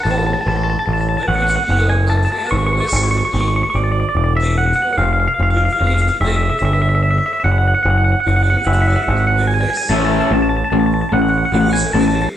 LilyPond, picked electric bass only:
\new Staff \with { instrumentName = "Picked electric bass" } { \clef bass \time 6/8 \key a \major \tempo 4. = 49 a,,8 a,,8 a,,8 a,,8 fis,,4 | gis,,8 gis,,8 gis,,8 gis,,8 e,,4 | f,,8 f,,8 f,,8 f,,8 g,,4 | fis,,8 fis,,8 fis,,8 fis,,8 gis,,4 |
a,,8 a,,8 a,,8 a,,8 a,,8 a,,8 | }